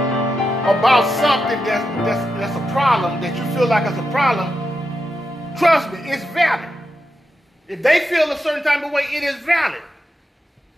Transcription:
0, 0, Header, 1, 3, 480
1, 0, Start_track
1, 0, Key_signature, -2, "major"
1, 0, Tempo, 532387
1, 1771, Time_signature, 4, 2, 24, 8
1, 7886, End_track
2, 0, Start_track
2, 0, Title_t, "Upright piano"
2, 0, Program_c, 0, 0
2, 0, Control_c, 0, 64, 127
2, 0, Note_on_c, 0, 48, 53
2, 0, Note_on_c, 0, 57, 76
2, 0, Note_on_c, 0, 67, 67
2, 0, Note_on_c, 0, 74, 84
2, 0, Note_on_c, 0, 77, 64
2, 95, Note_off_c, 0, 57, 0
2, 95, Note_on_c, 0, 57, 61
2, 98, Note_off_c, 0, 67, 0
2, 98, Note_on_c, 0, 67, 55
2, 103, Note_off_c, 0, 74, 0
2, 103, Note_on_c, 0, 74, 64
2, 297, Note_off_c, 0, 48, 0
2, 322, Note_off_c, 0, 57, 0
2, 323, Note_off_c, 0, 67, 0
2, 325, Note_off_c, 0, 74, 0
2, 337, Note_on_c, 0, 57, 60
2, 339, Note_on_c, 0, 67, 59
2, 345, Note_on_c, 0, 79, 67
2, 556, Note_off_c, 0, 57, 0
2, 558, Note_off_c, 0, 67, 0
2, 567, Note_off_c, 0, 79, 0
2, 569, Note_on_c, 0, 57, 61
2, 572, Note_on_c, 0, 67, 52
2, 576, Note_on_c, 0, 75, 61
2, 795, Note_off_c, 0, 57, 0
2, 795, Note_off_c, 0, 67, 0
2, 802, Note_off_c, 0, 75, 0
2, 808, Note_on_c, 0, 57, 77
2, 809, Note_on_c, 0, 67, 66
2, 814, Note_on_c, 0, 74, 89
2, 1038, Note_off_c, 0, 57, 0
2, 1038, Note_off_c, 0, 67, 0
2, 1041, Note_off_c, 0, 74, 0
2, 1057, Note_on_c, 0, 57, 66
2, 1061, Note_on_c, 0, 67, 57
2, 1065, Note_off_c, 0, 77, 0
2, 1065, Note_on_c, 0, 77, 71
2, 1280, Note_off_c, 0, 57, 0
2, 1284, Note_off_c, 0, 67, 0
2, 1286, Note_off_c, 0, 77, 0
2, 1293, Note_on_c, 0, 57, 62
2, 1297, Note_on_c, 0, 67, 54
2, 1303, Note_on_c, 0, 77, 66
2, 1516, Note_off_c, 0, 57, 0
2, 1522, Note_off_c, 0, 67, 0
2, 1523, Note_off_c, 0, 77, 0
2, 1530, Note_on_c, 0, 57, 59
2, 1536, Note_on_c, 0, 67, 53
2, 1536, Note_on_c, 0, 77, 67
2, 1757, Note_on_c, 0, 58, 50
2, 1759, Note_off_c, 0, 57, 0
2, 1762, Note_off_c, 0, 67, 0
2, 1762, Note_off_c, 0, 77, 0
2, 1776, Note_on_c, 0, 34, 50
2, 1776, Note_on_c, 0, 65, 46
2, 1781, Control_c, 0, 64, 0
2, 1792, Note_on_c, 0, 74, 62
2, 1929, Control_c, 0, 64, 127
2, 6065, Note_off_c, 0, 58, 0
2, 6084, Note_off_c, 0, 34, 0
2, 6085, Note_off_c, 0, 65, 0
2, 6101, Note_off_c, 0, 74, 0
2, 7875, Control_c, 0, 64, 0
2, 7886, End_track
3, 0, Start_track
3, 0, Title_t, "String section"
3, 0, Program_c, 1, 48
3, 0, Note_on_c, 1, 48, 64
3, 0, Note_on_c, 1, 55, 64
3, 0, Note_on_c, 1, 57, 63
3, 0, Note_on_c, 1, 65, 74
3, 1733, Note_off_c, 1, 48, 0
3, 1733, Note_off_c, 1, 57, 0
3, 1735, Note_off_c, 1, 55, 0
3, 1740, Note_off_c, 1, 65, 0
3, 1772, Note_on_c, 1, 53, 48
3, 1773, Note_on_c, 1, 50, 58
3, 1773, Note_on_c, 1, 58, 49
3, 1774, Note_on_c, 1, 65, 61
3, 6080, Note_off_c, 1, 53, 0
3, 6081, Note_off_c, 1, 58, 0
3, 6082, Note_off_c, 1, 50, 0
3, 6083, Note_off_c, 1, 65, 0
3, 7886, End_track
0, 0, End_of_file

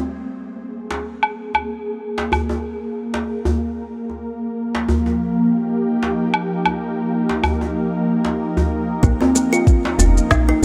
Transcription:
0, 0, Header, 1, 6, 480
1, 0, Start_track
1, 0, Tempo, 638298
1, 1031, Time_signature, 4, 2, 24, 8
1, 8003, End_track
2, 0, Start_track
2, 0, Title_t, "Ambient pad"
2, 0, Program_c, 0, 92
2, 0, Note_on_c, 0, 58, 85
2, 0, Note_on_c, 0, 60, 85
2, 0, Note_on_c, 0, 68, 63
2, 324, Note_off_c, 0, 60, 0
2, 2953, Note_off_c, 0, 68, 0
2, 3344, Note_on_c, 0, 53, 75
2, 3826, Note_on_c, 0, 67, 65
2, 3933, Note_on_c, 0, 63, 83
2, 6787, Note_off_c, 0, 67, 0
2, 8003, Note_off_c, 0, 53, 0
2, 8003, Note_off_c, 0, 58, 0
2, 8003, Note_off_c, 0, 63, 0
2, 8003, End_track
3, 0, Start_track
3, 0, Title_t, "Kalimba"
3, 0, Program_c, 1, 108
3, 6790, Note_on_c, 1, 58, 86
3, 6867, Note_off_c, 1, 58, 0
3, 6923, Note_on_c, 1, 60, 71
3, 7025, Note_off_c, 1, 60, 0
3, 7033, Note_on_c, 1, 58, 78
3, 7153, Note_off_c, 1, 58, 0
3, 7164, Note_on_c, 1, 65, 98
3, 7500, Note_off_c, 1, 65, 0
3, 7513, Note_on_c, 1, 61, 72
3, 7741, Note_off_c, 1, 61, 0
3, 7750, Note_on_c, 1, 63, 80
3, 7872, Note_off_c, 1, 63, 0
3, 7886, Note_on_c, 1, 63, 99
3, 7981, Note_off_c, 1, 63, 0
3, 8003, End_track
4, 0, Start_track
4, 0, Title_t, "FM bass"
4, 0, Program_c, 2, 39
4, 6792, Note_on_c, 2, 34, 104
4, 6874, Note_off_c, 2, 34, 0
4, 7511, Note_on_c, 2, 29, 86
4, 7669, Note_off_c, 2, 29, 0
4, 7753, Note_on_c, 2, 34, 102
4, 7910, Note_off_c, 2, 34, 0
4, 8003, End_track
5, 0, Start_track
5, 0, Title_t, "Djembe"
5, 681, Note_on_c, 9, 62, 59
5, 756, Note_off_c, 9, 62, 0
5, 1158, Note_on_c, 9, 63, 34
5, 1234, Note_off_c, 9, 63, 0
5, 1638, Note_on_c, 9, 62, 60
5, 1713, Note_off_c, 9, 62, 0
5, 1744, Note_on_c, 9, 64, 75
5, 1819, Note_off_c, 9, 64, 0
5, 1875, Note_on_c, 9, 63, 63
5, 1950, Note_off_c, 9, 63, 0
5, 2360, Note_on_c, 9, 62, 53
5, 2435, Note_off_c, 9, 62, 0
5, 2596, Note_on_c, 9, 64, 83
5, 2672, Note_off_c, 9, 64, 0
5, 3080, Note_on_c, 9, 63, 31
5, 3155, Note_off_c, 9, 63, 0
5, 3570, Note_on_c, 9, 62, 58
5, 3645, Note_off_c, 9, 62, 0
5, 3674, Note_on_c, 9, 64, 81
5, 3749, Note_off_c, 9, 64, 0
5, 3805, Note_on_c, 9, 63, 56
5, 3880, Note_off_c, 9, 63, 0
5, 4532, Note_on_c, 9, 62, 57
5, 4607, Note_off_c, 9, 62, 0
5, 5002, Note_on_c, 9, 63, 33
5, 5078, Note_off_c, 9, 63, 0
5, 5485, Note_on_c, 9, 62, 54
5, 5560, Note_off_c, 9, 62, 0
5, 5591, Note_on_c, 9, 64, 88
5, 5666, Note_off_c, 9, 64, 0
5, 5723, Note_on_c, 9, 63, 62
5, 5799, Note_off_c, 9, 63, 0
5, 6201, Note_on_c, 9, 62, 55
5, 6276, Note_off_c, 9, 62, 0
5, 6445, Note_on_c, 9, 64, 90
5, 6520, Note_off_c, 9, 64, 0
5, 6930, Note_on_c, 9, 63, 79
5, 7005, Note_off_c, 9, 63, 0
5, 7409, Note_on_c, 9, 62, 64
5, 7484, Note_off_c, 9, 62, 0
5, 7510, Note_on_c, 9, 64, 86
5, 7585, Note_off_c, 9, 64, 0
5, 8003, End_track
6, 0, Start_track
6, 0, Title_t, "Drums"
6, 923, Note_on_c, 9, 77, 71
6, 998, Note_off_c, 9, 77, 0
6, 1164, Note_on_c, 9, 77, 66
6, 1239, Note_off_c, 9, 77, 0
6, 1750, Note_on_c, 9, 77, 64
6, 1825, Note_off_c, 9, 77, 0
6, 4765, Note_on_c, 9, 77, 67
6, 4840, Note_off_c, 9, 77, 0
6, 5005, Note_on_c, 9, 77, 63
6, 5080, Note_off_c, 9, 77, 0
6, 5592, Note_on_c, 9, 77, 65
6, 5667, Note_off_c, 9, 77, 0
6, 6792, Note_on_c, 9, 36, 96
6, 6797, Note_on_c, 9, 82, 32
6, 6867, Note_off_c, 9, 36, 0
6, 6872, Note_off_c, 9, 82, 0
6, 7035, Note_on_c, 9, 82, 74
6, 7110, Note_off_c, 9, 82, 0
6, 7170, Note_on_c, 9, 82, 45
6, 7246, Note_off_c, 9, 82, 0
6, 7272, Note_on_c, 9, 36, 112
6, 7275, Note_on_c, 9, 82, 29
6, 7347, Note_off_c, 9, 36, 0
6, 7350, Note_off_c, 9, 82, 0
6, 7516, Note_on_c, 9, 82, 77
6, 7592, Note_off_c, 9, 82, 0
6, 7652, Note_on_c, 9, 82, 41
6, 7727, Note_off_c, 9, 82, 0
6, 7752, Note_on_c, 9, 38, 78
6, 7753, Note_on_c, 9, 36, 98
6, 7757, Note_on_c, 9, 82, 32
6, 7827, Note_off_c, 9, 38, 0
6, 7828, Note_off_c, 9, 36, 0
6, 7832, Note_off_c, 9, 82, 0
6, 8003, End_track
0, 0, End_of_file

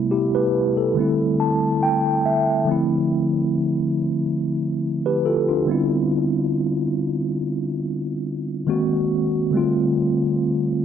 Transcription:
0, 0, Header, 1, 2, 480
1, 0, Start_track
1, 0, Tempo, 857143
1, 1500, Time_signature, 4, 2, 24, 8
1, 6072, End_track
2, 0, Start_track
2, 0, Title_t, "Tine electric piano"
2, 0, Program_c, 0, 4
2, 0, Control_c, 0, 64, 127
2, 0, Note_on_c, 0, 48, 76
2, 0, Note_on_c, 0, 55, 66
2, 0, Note_on_c, 0, 57, 68
2, 0, Note_on_c, 0, 59, 66
2, 0, Note_on_c, 0, 64, 82
2, 60, Note_off_c, 0, 64, 0
2, 63, Note_on_c, 0, 67, 64
2, 66, Note_on_c, 0, 64, 57
2, 185, Note_off_c, 0, 67, 0
2, 186, Note_off_c, 0, 64, 0
2, 195, Note_on_c, 0, 71, 70
2, 198, Note_on_c, 0, 67, 57
2, 420, Note_off_c, 0, 71, 0
2, 422, Note_off_c, 0, 67, 0
2, 433, Note_on_c, 0, 69, 64
2, 514, Note_off_c, 0, 48, 0
2, 518, Note_off_c, 0, 55, 0
2, 523, Note_off_c, 0, 57, 0
2, 527, Note_off_c, 0, 59, 0
2, 527, Note_on_c, 0, 50, 68
2, 536, Note_on_c, 0, 55, 63
2, 544, Note_on_c, 0, 57, 62
2, 548, Control_c, 0, 64, 0
2, 553, Note_on_c, 0, 60, 62
2, 561, Note_on_c, 0, 64, 74
2, 654, Control_c, 0, 64, 127
2, 659, Note_off_c, 0, 69, 0
2, 784, Note_on_c, 0, 81, 67
2, 1005, Note_off_c, 0, 81, 0
2, 1023, Note_on_c, 0, 79, 70
2, 1245, Note_off_c, 0, 79, 0
2, 1264, Note_on_c, 0, 76, 68
2, 1474, Note_off_c, 0, 50, 0
2, 1479, Note_off_c, 0, 55, 0
2, 1483, Note_off_c, 0, 57, 0
2, 1484, Note_on_c, 0, 50, 74
2, 1485, Note_off_c, 0, 76, 0
2, 1487, Note_off_c, 0, 60, 0
2, 1492, Note_off_c, 0, 64, 0
2, 1493, Note_on_c, 0, 53, 68
2, 1502, Note_on_c, 0, 57, 67
2, 1507, Control_c, 0, 64, 0
2, 1510, Note_on_c, 0, 60, 69
2, 1519, Note_on_c, 0, 64, 84
2, 1599, Control_c, 0, 64, 127
2, 2451, Note_off_c, 0, 64, 0
2, 2833, Note_on_c, 0, 71, 66
2, 2835, Note_on_c, 0, 67, 57
2, 2936, Note_off_c, 0, 71, 0
2, 2937, Note_off_c, 0, 67, 0
2, 2944, Note_on_c, 0, 69, 71
2, 2947, Note_on_c, 0, 65, 56
2, 3065, Note_off_c, 0, 65, 0
2, 3065, Note_off_c, 0, 69, 0
2, 3072, Note_on_c, 0, 65, 62
2, 3075, Note_on_c, 0, 62, 51
2, 3150, Note_off_c, 0, 50, 0
2, 3154, Note_off_c, 0, 53, 0
2, 3159, Note_off_c, 0, 57, 0
2, 3162, Note_off_c, 0, 60, 0
2, 3166, Note_on_c, 0, 50, 71
2, 3174, Note_on_c, 0, 55, 68
2, 3183, Note_on_c, 0, 59, 65
2, 3188, Control_c, 0, 64, 0
2, 3192, Note_on_c, 0, 60, 69
2, 3199, Note_on_c, 0, 64, 76
2, 3289, Control_c, 0, 64, 127
2, 3299, Note_off_c, 0, 65, 0
2, 3300, Note_off_c, 0, 62, 0
2, 4830, Note_off_c, 0, 50, 0
2, 4835, Note_off_c, 0, 55, 0
2, 4839, Note_off_c, 0, 59, 0
2, 4843, Note_off_c, 0, 60, 0
2, 4847, Note_off_c, 0, 64, 0
2, 4854, Note_on_c, 0, 51, 71
2, 4859, Note_on_c, 0, 56, 66
2, 4862, Note_on_c, 0, 58, 67
2, 4867, Control_c, 0, 64, 0
2, 4867, Note_on_c, 0, 60, 68
2, 4871, Note_on_c, 0, 66, 80
2, 4976, Control_c, 0, 64, 127
2, 5326, Note_on_c, 0, 50, 77
2, 5335, Note_on_c, 0, 55, 71
2, 5337, Note_off_c, 0, 51, 0
2, 5339, Note_off_c, 0, 56, 0
2, 5341, Note_off_c, 0, 58, 0
2, 5342, Note_on_c, 0, 57, 72
2, 5343, Note_off_c, 0, 60, 0
2, 5346, Note_off_c, 0, 66, 0
2, 5348, Control_c, 0, 64, 0
2, 5351, Note_on_c, 0, 60, 72
2, 5360, Note_on_c, 0, 65, 85
2, 5449, Control_c, 0, 64, 127
2, 6072, Note_off_c, 0, 50, 0
2, 6072, Note_off_c, 0, 55, 0
2, 6072, Note_off_c, 0, 57, 0
2, 6072, Note_off_c, 0, 60, 0
2, 6072, Note_off_c, 0, 65, 0
2, 6072, End_track
0, 0, End_of_file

